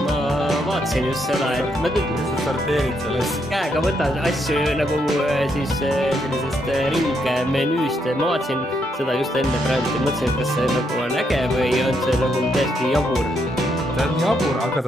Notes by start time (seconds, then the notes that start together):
0.08 A1 A2 B4, kick, closed hi-hat
0.19 A2
0.29 G1 E3 A4, kick, closed hi-hat
0.40 E2 G4
0.49 A4, snare, closed hi-hat
0.53 G3
0.70 G4 B4, closed hi-hat
0.82 A1 G4
0.91 C4 D5, kick, closed hi-hat
1.01 G1 C5
1.13 G4, closed hi-hat
1.24 G4
1.33 C4 A4, snare, closed hi-hat
1.44 B4
1.53 A1 G3, closed hi-hat
1.64 G4
1.74 A2 A4, kick, closed hi-hat
1.85 F#1 B4
1.95 E1 E2 E3 G3 D4 G4 B4, kick, closed hi-hat
2.07 E1
2.14 E2 E3 A4, closed hi-hat
2.27 E1 G4
2.37 G3 A4, snare, closed hi-hat
2.57 E4 B4, closed hi-hat
2.68 E1 G4
2.78 B3 D5, kick, closed hi-hat
2.89 E1 D4 B4
3.00 G4, closed hi-hat
3.10 E1 G4
3.20 A4, snare, closed hi-hat
3.31 E1 B4
3.42 closed hi-hat
3.51 G4
3.61 E2 A4, closed hi-hat
3.72 E2 B4
3.83 F#1 F#2 B4, kick, closed hi-hat
3.95 F#2
4.04 E1 F#3 A4, kick, closed hi-hat
4.14 C2 G4
4.24 A3 A4, snare, closed hi-hat
4.45 E4 B4, closed hi-hat
4.56 F#1 A4
4.66 C4 E5, kick, closed hi-hat
4.76 E1 C5
4.88 E4, closed hi-hat
4.98 A4
5.08 C4 B4, snare, closed hi-hat
5.19 C5
5.28 F#1 A3, closed hi-hat
5.41 A4
5.48 F#2 B4, kick, closed hi-hat
5.60 C2 C5
5.70 F#1 F#2 B4, kick, closed hi-hat
5.81 F#1
5.90 F#2 D3 A4, closed hi-hat
6.02 F#1 G4
6.12 A3 A4, snare, closed hi-hat
6.32 E4 C5, closed hi-hat
6.43 F#1 F#4 A4
6.53 C4 D5, kick, closed hi-hat
6.63 F#1 B4
6.74 E4, closed hi-hat
6.83 F#1 F#4 A4
6.94 C4 B4, snare, closed hi-hat
7.05 F#1 C5
7.15 A3, closed hi-hat
7.26 A4
7.36 F#2 B4, closed hi-hat
7.47 F#1 C5
7.58 E2 B4
7.78 E3 A4
7.89 G4
7.99 G3 A4
8.20 G4 B4
8.30 G4
8.41 D4 D5
8.52 B4
8.63 G4
8.72 G4
8.82 D4 A4
8.94 B4
9.04 G3
9.14 G4
9.23 E2 A4
9.35 B4
9.44 D2 D3 A4, kick, crash
9.64 G3 G4, closed hi-hat
9.76 A1 A4
9.84 A1 G4 C5, snare, closed hi-hat
9.97 D2
10.06 A1 B4, closed hi-hat
10.18 C5
10.26 D2 A2 B4, kick, closed hi-hat
10.38 D3 C5
10.48 G4, snare, closed hi-hat
10.57 D2 D5
10.68 G4 C5, snare, closed hi-hat
10.79 A4
10.89 E4, snare, closed hi-hat
10.98 G4 C5
11.10 D3 G4, closed hi-hat
11.20 C5
11.30 B1 B2 A4, kick, closed hi-hat
11.50 F#3 G4, kick, snare, closed hi-hat
11.61 F#2 A4
11.71 F#2 D#4 C5, snare, closed hi-hat
11.82 B1
11.91 F#2 F#3 B4, snare, closed hi-hat
12.02 C5
12.12 B1 F#2 B4, kick, closed hi-hat
12.22 B2 C5
12.33 D#4, closed hi-hat
12.43 B1 D#5
12.53 E4 C5, snare, closed hi-hat
12.63 F#4 A4
12.75 D#4, snare, closed hi-hat
12.84 C5
12.94 B2 G4, kick, snare, closed hi-hat
13.05 C5
13.15 E2 A4, kick, closed hi-hat
13.36 E3 G4, closed hi-hat
13.47 B1 A4
13.57 B1 D4 B4, snare, closed hi-hat
13.69 E2
13.77 B1 E3 A4, snare, closed hi-hat
13.89 B4
13.99 E2 B2 A4, kick, closed hi-hat
14.10 E3 B4
14.19 D4, snare, closed hi-hat
14.31 E2 C5
14.40 F#4 B4, snare, closed hi-hat
14.52 G4
14.60 D4, closed hi-hat
14.72 B4